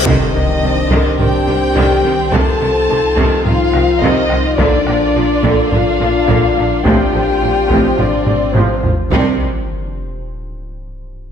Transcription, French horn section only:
X:1
M:4/4
L:1/8
Q:1/4=106
K:Cdor
V:1 name="French horn section"
E,4 G4 | A4 F2 E2 | D4 F4 | G4 D2 C2 |
C z6 z |]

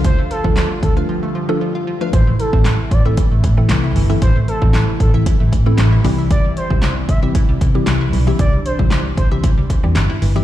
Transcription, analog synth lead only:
X:1
M:4/4
L:1/16
Q:1/4=115
K:Am
V:1 name="Analog synth lead"
c2 A3 z A z8 z | c2 A3 z d z8 z | c2 A3 z A z8 z | d2 c3 z e z8 z |
d2 c3 z c z8 z |]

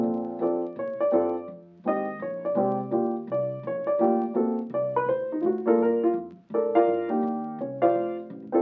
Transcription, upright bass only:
X:1
M:4/4
L:1/8
Q:"Swing" 1/4=167
K:Bb
V:1 name="Upright bass" clef=bass
B,,,2 F,,2 B,, z G,,2 | F,,2 E,,2 B,,,2 C,,2 | E,,2 C,,2 B,,, z F,,,2 | A,,,2 C,,2 D,,2 A,,2 |
G,,2 F,, z A,, z G,,2 | E,,2 C,,2 F,,,2 (3A,,, F,,, E,,, |]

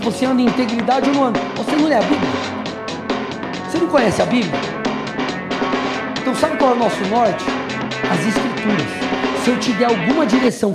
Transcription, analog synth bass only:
X:1
M:4/4
L:1/8
Q:1/4=137
K:F#m
V:1 name="Analog synth bass" clef=bass
F,,,4 z C,,3 | F,,,4 F,,, F,,,3 | F,,,4 z C,,3 | F,,,4 F,,, F,,,3 |
F,,,4 z C,,3 | F,,,4 F,,, F,,,3 |]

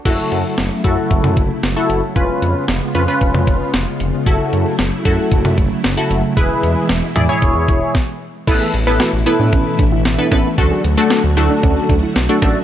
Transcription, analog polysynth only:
X:1
M:4/4
L:1/16
Q:1/4=114
K:A
V:1 name="Analog polysynth"
[EFA]4 z2 [EFA]4 z3 [EFA]2 z | [C^EB]4 z2 [CEB] [CEB]4- [CEB] z4 | [EFA]4 z2 [EFA]4 z3 [EFA]2 z | [EGB]4 z2 [EGd] [EGc]4- [EGc] z4 |
[B,EAB]2 z [B,EAB]2 z [B,EAB]4 z3 [B,EAB] [B,EAB] z | [A,DFA]2 z [A,DFA]2 z [A,DFA]4 z3 [A,DFA] [A,DFA] z |]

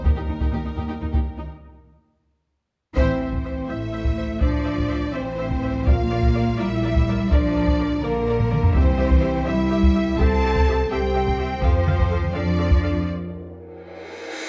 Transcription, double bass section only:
X:1
M:6/8
L:1/16
Q:3/8=83
K:Eblyd
V:1 name="Double bass section" clef=bass
E,, z E,, z E,, z E,, z E,, z3 | z12 | [K:Aphr] A,,,6 A,,,6 | A,,,6 A,,,6 |
B,,,6 B,,,6 | B,,,6 B,,,6 | C,,6 C,,6 | C,,6 C,,6 |
F,,6 F,,6 | z12 |]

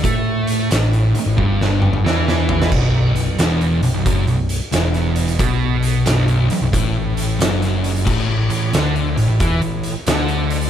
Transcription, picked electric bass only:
X:1
M:4/4
L:1/16
Q:"Swing" 1/4=90
K:Bm
V:1 name="Picked electric bass" clef=bass
A,,4 A,,,2 z A,,, G,,,4 E,,4 | B,,,,2 B,,,,2 E,,,2 B,,,, B,,,, F,,, B,,,,2 z E,,,4 | B,,,4 B,,,,2 z B,,,, A,,,4 F,,,4 | A,,,2 A,,,2 D,,2 A,,, A,,, E,, A,,,2 z D,,4 |]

